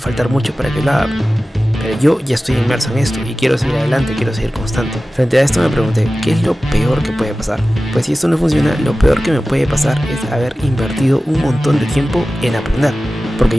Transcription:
0.06 A2, kick, ride
0.25 A2, ride
0.43 snare, ride
0.62 D3, kick, ride
0.80 ride
0.99 A3, kick, ride
1.19 A2, snare, ride
1.36 muted distorted electric guitar stroke, ride
1.55 A2, kick, ride
1.74 A2, kick, ride
1.92 snare, ride
2.11 ride
2.31 ride
2.49 A2, kick, ride
2.68 D3, snare, ride
2.87 A2, ride
2.98 snare
3.05 A2, kick, ride
3.24 A2, ride
3.44 snare, ride
3.61 D3, kick, ride
3.80 ride
3.99 A3, kick, ride
4.17 A2, snare, ride
4.37 muted distorted electric guitar stroke, snare, ride
4.56 A2, kick, ride
4.74 A2, kick, ride
4.93 snare, ride
5.13 ride
5.30 ride
5.49 A2, kick, ride
5.68 D3, snare, ride
5.87 A2, snare, ride
5.97 snare
6.06 A2, kick, ride
6.24 A2, ride
6.43 snare, ride
6.63 D3, kick, ride
6.81 ride
7.00 A3, kick, ride
7.19 A2, snare, ride
7.38 muted distorted electric guitar stroke, ride
7.50 snare
7.58 A2, kick, ride
7.76 A2, kick, ride
7.95 snare, ride
8.15 ride
8.33 ride
8.52 A2, kick, ride
8.70 D3, snare, ride
8.90 A2, snare, ride
9.00 snare
9.07 A2, kick, ride
9.27 A2, ride
9.45 snare, ride
9.65 D3, kick, ride
9.84 ride
10.03 A3, kick, ride
10.22 A2, snare, ride
10.40 muted distorted electric guitar stroke, ride
10.59 A2, kick, ride
10.78 A2, kick, ride
10.96 snare, ride
11.16 ride
11.35 D3, kick, ride
11.54 ride
11.72 A2, snare, ride
11.91 D3, kick, ride
12.09 A2 E3 A3, kick, crash
12.29 kick
12.47 A2 E3, snare, open hi-hat
12.51 A3
12.67 kick
12.85 open hi-hat
13.04 A3, kick
13.08 E3
13.23 A2 E3 A3, snare, open hi-hat
13.44 E3 A3

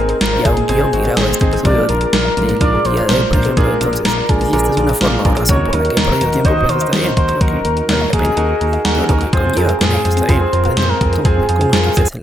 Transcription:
Already playing: G#1 C4 D#4 G#4 A#4
0.09 G#4, closed hi-hat
0.21 G#1 C4 D#4 F4 A#4, snare, closed hi-hat
0.33 C5
0.45 G#1 G#3 C4 D#4 G#4, kick, closed hi-hat
0.57 A#3, closed hi-hat
0.69 G#1 C4 D#4 G#4, closed hi-hat
0.81 G#4
0.93 G#1 C4 D#4 F#4, closed hi-hat
1.05 C5, closed hi-hat
1.17 G#1 G#3 C4 D#4 G#4, snare, closed hi-hat
1.29 A#3
1.41 G#1 C4 D#4 G#4, kick, closed hi-hat
1.53 G#4, closed hi-hat
1.65 A#1 G#3 D4 F4 A#4 D5, kick, closed hi-hat
1.77 A#3
1.89 A#1 D4 F4 A#4, closed hi-hat
2.01 G#4, closed hi-hat
2.13 A#1 D4 F4 A#4, snare, closed hi-hat
2.25 D5
2.37 A#1 G#3 D4 F4 A#4, closed hi-hat
2.49 A#3, closed hi-hat
2.61 A#1 D4 F4 A#4 D5, kick, closed hi-hat
2.73 G#4
2.85 A#1 D4 F4 A#4 C5, closed hi-hat
2.97 D5, closed hi-hat
3.09 A#1 G#3 D4 F4 A#4, snare, closed hi-hat
3.21 A#3
3.33 A#1 D4 F4 A#4 C5, kick, closed hi-hat
3.45 G#4, closed hi-hat
3.57 A#1 G#3 D4 F4 G#4 A#4, kick, closed hi-hat
3.69 A#3
3.81 A#1 D4 F4 A#4, closed hi-hat
3.93 G#4, closed hi-hat
4.05 A#1 D4 F4 A#4, snare, closed hi-hat
4.17 D5
4.29 A#1 G#3 D4 F4 G#4 A#4, kick, closed hi-hat
4.41 A#3, closed hi-hat
4.53 A#1 D4 F4 A#4, closed hi-hat
4.65 G#4
4.77 A#1 D4 F4 A#4, closed hi-hat
4.89 D5, closed hi-hat
5.01 A#1 G#3 D4 F4 A#4 F5, snare, closed hi-hat
5.13 A#3
5.25 A#1 D4 F4 A#4 G#5, kick, closed hi-hat
5.37 G#4, closed hi-hat
5.49 D#2 F#3 D#4 F#4 A#4 C#5, kick, closed hi-hat
5.61 C#4
5.73 D#2 D#4 F#4 A#4, closed hi-hat
5.85 F#4, closed hi-hat
5.97 D#2 D#4 F#4 A#4 C#5, snare, closed hi-hat
6.09 D#5
6.21 D#2 F#3 D#4 F#4 A#4, closed hi-hat
6.33 C#4, closed hi-hat
6.45 D#2 D#4 F#4 C5 D#5, kick, closed hi-hat
6.57 F#4
6.69 D#2 D#4 F#4 A#4 C5, closed hi-hat
6.81 D#5, closed hi-hat
6.93 D#2 F#3 D#4 F#4 A#4, snare, closed hi-hat
7.05 C#4
7.17 D#2 D#4 F#4 A#4 C5, kick, closed hi-hat
7.29 F#4, closed hi-hat
7.41 D#2 F#3 D#4 F#4 A#4, kick, closed hi-hat
7.53 C#4
7.65 D#2 D#4 F#4 A#4, closed hi-hat
7.77 F#4, closed hi-hat
7.89 D#2 D#4 F#4 A#4 C#5, snare, closed hi-hat
8.01 D#5
8.13 D#2 F#3 D#4 F#4 G#4 A#4, kick, closed hi-hat
8.25 C#4, closed hi-hat
8.37 D#2 D#4 F#4 A#4, closed hi-hat
8.49 F#4
8.61 D#2 D#4 F#4 A#4, closed hi-hat
8.73 D#5, closed hi-hat
8.85 D#2 F#3 D#4 F#4 A#4 F#5, snare, closed hi-hat
8.97 C#4
9.09 D#2 D#4 F#4 A#4 G#5, kick, closed hi-hat
9.21 F#4, closed hi-hat
9.33 F2 G#3 C4 F4 G#4 C5, kick, closed hi-hat
9.45 C4
9.57 F2 C4 F4 G#4 A#4, closed hi-hat
9.69 G#4, closed hi-hat
9.81 F2 C4 F4 G#4 C5, snare, closed hi-hat
9.93 F5
10.05 F2 G#3 C4 F4 G#4, closed hi-hat
10.17 C4, closed hi-hat
10.29 F2 C4 F4 G#4 C5, kick, closed hi-hat
10.41 G#4
10.53 F2 C4 F4 A#4, closed hi-hat
10.65 F5, closed hi-hat
10.77 F2 G#3 C4 F4 G#4 C5, snare, closed hi-hat
10.89 C4 A#4
11.01 F2 C4 F4 G#4, kick, closed hi-hat
11.13 G#4, closed hi-hat
11.25 F2 G#3 C4 F4 G#4, kick, closed hi-hat
11.37 C4
11.49 F2 C4 F4 G#4, closed hi-hat
11.61 G#4, closed hi-hat
11.73 F2 C4 F4 A#4 C5, snare, closed hi-hat
11.85 F5
11.97 F2 G#3 C4 F4 G#4, kick, closed hi-hat

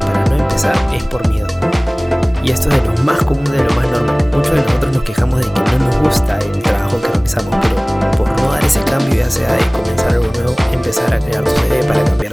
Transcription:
Already playing: G3 C4 E4 G4 C5 E5 G5 E6
0.01 G1, closed hi-hat, open hi-hat
0.14 G3 C4 E4 G4 C5 E5, closed hi-hat
0.26 kick, cross-stick, closed hi-hat
0.39 G1 G3 C4 E4 G4 C5 E5, closed hi-hat
0.51 cross-stick, closed hi-hat, open hi-hat
0.63 G3 C4 E4 G4 C5 G5, snare, closed hi-hat
0.75 D1 G3 C4 E4 G4 C5 E5, kick, snare, clap, closed hi-hat
0.88 snare, closed hi-hat
1.00 closed hi-hat, open hi-hat
1.13 closed hi-hat
1.24 F1 F4, kick, closed hi-hat
1.37 closed hi-hat
1.45 A5, cross-stick, open hi-hat
1.50 closed hi-hat
1.62 F2 F3 E4 F4 A4 C5 E5, closed hi-hat
1.74 kick, snare, clap, closed hi-hat
1.87 F3 E4 F4 A4 C5 E5, snare, closed hi-hat
1.98 F1, snare, closed hi-hat, open hi-hat
2.11 F3 E4 F4 A4 C5 E5, closed hi-hat
2.23 kick, closed hi-hat
2.36 F1, clap, closed hi-hat
2.47 cross-stick, closed hi-hat, open hi-hat
2.60 closed hi-hat
2.71 F1 F3 E4 F4 A4 C5 E5, kick, snare, clap, closed hi-hat
2.85 closed hi-hat
2.97 open hi-hat
3.10 E4 F4 A4 C5 D5, closed hi-hat
3.21 D2, kick, closed hi-hat
3.34 D5, closed hi-hat
3.46 cross-stick, closed hi-hat, open hi-hat
3.59 D1 D3 D4 F4 A4 C5 D5, closed hi-hat
3.70 kick, snare, clap, closed hi-hat
3.83 D3 D4 F4 A4 C5 D5, snare, closed hi-hat
3.95 D2, closed hi-hat, open hi-hat
4.00 C6
4.08 D3 D4 F4 A4 C5 D5, closed hi-hat
4.20 kick, cross-stick, closed hi-hat
4.32 D2 D3 D4 F4 A4 C5 D5, closed hi-hat
4.44 cross-stick, closed hi-hat, open hi-hat
4.57 D3 D4 F4 A4 C5 E5, snare, closed hi-hat
4.69 D2 D3 D4 F4 A4 C5 D5, kick, snare, clap, closed hi-hat
4.82 snare, closed hi-hat
4.93 closed hi-hat, open hi-hat
5.06 closed hi-hat
5.18 G1, kick, closed hi-hat
5.31 closed hi-hat
5.38 A#4
5.42 cross-stick, closed hi-hat, open hi-hat
5.55 G2 G3 D4 F4 G4 A#4 D5, closed hi-hat
5.67 kick, snare, clap, closed hi-hat
5.74 G5
5.80 G3 D4 F4 G4 A#4 D5, snare, closed hi-hat
5.91 G1, snare, closed hi-hat, open hi-hat
6.04 G3 D4 F4 G4 A#4 D5, closed hi-hat
6.16 kick, closed hi-hat
6.29 G1, clap, closed hi-hat
6.41 cross-stick, closed hi-hat, open hi-hat
6.54 closed hi-hat
6.65 G1 G3 D4 F4 G4 A#4 D5, kick, snare, clap, closed hi-hat
6.78 closed hi-hat
6.90 open hi-hat
7.03 D4 F4 G4 A#4 C5, closed hi-hat
7.14 G1 E4, kick, closed hi-hat
7.28 closed hi-hat
7.39 cross-stick, closed hi-hat, open hi-hat
7.52 G2 G3 C4 E4 G4 C5 D5, closed hi-hat
7.64 kick, snare, clap, closed hi-hat
7.77 G3 C4 E4 G4 C5 E5, snare, closed hi-hat
7.83 C5
7.88 G1, closed hi-hat, open hi-hat
8.01 G3 C4 E4 G4 C5 E5, closed hi-hat
8.13 kick, cross-stick, closed hi-hat
8.26 G1 G3 C4 E4 G4 C5 E5, closed hi-hat
8.38 G3 C4 E4 G4 C5 G5, cross-stick, snare, closed hi-hat, open hi-hat
8.51 snare, closed hi-hat
8.62 G1, kick, snare, clap, closed hi-hat
8.75 G3 C4 E4 G4 C5 D5, snare, closed hi-hat
8.86 F3 E4 F4 A4 C5 D5, snare, closed hi-hat, open hi-hat
8.99 snare, closed hi-hat
9.11 F1 A4 D5 D6, kick, closed hi-hat, tambourine, crash
9.24 closed hi-hat, tambourine
9.34 E5, cross-stick, closed hi-hat, open hi-hat
9.49 F2 F3 E4 F4 A4 C5 E5, closed hi-hat, tambourine
9.60 kick, snare, clap, closed hi-hat, tambourine
9.73 F3 E4 F4 A4 C5 E5, snare, closed hi-hat, tambourine
9.85 F1, snare, closed hi-hat, open hi-hat
9.98 F3 E4 F4 A4 C5 E5 A5, closed hi-hat, tambourine
10.10 kick, closed hi-hat, tambourine
10.22 F1, clap, closed hi-hat, tambourine
10.34 cross-stick, closed hi-hat, open hi-hat
10.47 closed hi-hat, tambourine
10.59 F1 F3 E4 F4 A4 C5 E5, kick, snare, clap, closed hi-hat, tambourine
10.72 closed hi-hat, tambourine
10.83 open hi-hat
10.96 E4 F4 A4 C5 D5, closed hi-hat, tambourine
11.08 D2, kick, closed hi-hat, tambourine
11.21 closed hi-hat, tambourine
11.33 cross-stick, closed hi-hat, open hi-hat
11.46 D1 D3 D4 F4 A4 C5 D5, closed hi-hat, tambourine
11.57 kick, snare, clap, closed hi-hat, tambourine
11.65 D5
11.70 D3 D4 F4 A4 C5 D5, snare, closed hi-hat, tambourine
11.82 D2, closed hi-hat, open hi-hat
11.94 D3 D4 F4 A4 C5 D5, closed hi-hat, tambourine
12.06 kick, cross-stick, closed hi-hat, tambourine

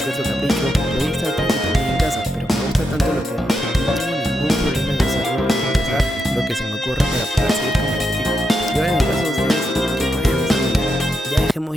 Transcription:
Already playing: A#2 C#4 F4 A#4 C5 C#5
0.00 C#5, closed hi-hat
0.24 C2, closed hi-hat
0.50 A#1 A#4, snare, closed hi-hat
0.74 F1 D#4 F4 G#4 C5, kick, closed hi-hat
1.00 F1 C5, closed hi-hat
1.08 A#4
1.15 C5
1.25 D#4 F4 G#4 A#4, closed hi-hat
1.37 F1 D#4 F4 G#4 C5 D#5
1.50 snare, closed hi-hat
1.64 F2
1.75 F5, kick, closed hi-hat
1.88 F1
2.00 kick, closed hi-hat
2.25 F1, closed hi-hat
2.50 C2, snare, closed hi-hat
2.75 F1, kick, closed hi-hat
3.00 A#1 A#2 C#4 F4 A#4 C5, kick, closed hi-hat
3.25 closed hi-hat
3.38 A#1
3.50 C5, snare, closed hi-hat
3.63 A#2
3.74 C#4 F4 A#4 C5, kick, closed hi-hat
3.87 A#1 C#4 F4 A#4 C#5
3.99 C#5, closed hi-hat
4.25 C2, closed hi-hat
4.50 A#1 A#4, snare, closed hi-hat
4.75 G1 C5, closed hi-hat
4.99 C2 C3 E4 G4 A#4 C5 E5, kick, closed hi-hat
5.24 E4 G4 A#4 C5 F5, closed hi-hat
5.37 C2 E4 G4 A#4 C5
5.50 E5, muted slap bass stroke, snare, closed hi-hat
5.63 C3
5.75 kick, closed hi-hat
5.87 A#2
6.00 kick, closed hi-hat
6.25 C2, closed hi-hat
6.51 C5
6.99 F1 D#4 F4 G#4 C5, kick, crash
7.12 closed hi-hat
7.24 closed hi-hat
7.37 F1 D#4 F4 G#4 D#5, kick, closed hi-hat
7.49 D#5, snare, tambourine
7.62 closed hi-hat
7.74 G#1 D#4 F4 G#4 C5, kick, closed hi-hat
7.88 closed hi-hat
8.00 G#1 D#5, closed hi-hat
8.12 closed hi-hat
8.24 A#1 D#4 F4 G#4 C5, closed hi-hat
8.38 closed hi-hat
8.50 F5, snare, tambourine
8.62 closed hi-hat
8.75 G1, closed hi-hat
8.87 D#4 F4 G#4 C5, closed hi-hat
9.00 C2 C3 E4 G4 A#4 C5 E5, kick, closed hi-hat
9.12 closed hi-hat
9.25 closed hi-hat
9.37 C2 E4 G4 A#4 C5, closed hi-hat
9.50 C5, snare, tambourine
9.63 closed hi-hat
9.75 A#1 E4 G4 A#4 C5, closed hi-hat
9.88 closed hi-hat
10.00 C2 A#4, closed hi-hat
10.13 closed hi-hat
10.25 E2 E4 G4 A#4 C5, kick, closed hi-hat
10.38 closed hi-hat
10.50 C2 C5, snare, tambourine
10.62 closed hi-hat
10.75 F1 D#4 F4 G#4 C5, kick, crash
10.88 closed hi-hat
11.00 C5, closed hi-hat
11.12 closed hi-hat
11.25 closed hi-hat
11.37 F1 D#4 F4 G#4 C5, kick, closed hi-hat

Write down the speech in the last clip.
que otro capricho. Podría estar tranqui también en casa, pero me gusta tanto lo que hago que no tengo ningún problema en hacerlo y empezar lo que se me ocurre para poder seguir con mi objetivo. Y ahora en el caso de ustedes, ¿qué pueden empezar mañana? Ya dejemos